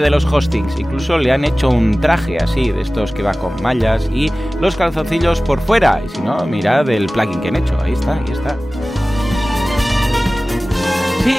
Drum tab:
HH |xxxxxxxxxxxxxxxx|xxxxxxxxxxxxxxxx|xxxxxxxxxxxxxxxx|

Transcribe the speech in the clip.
de los hostings. Incluso le han hecho un traje así, de estos que va con mallas y los calzoncillos por fuera. Y si no, mirad el plugin que han hecho. Ahí está, ahí está. Sí,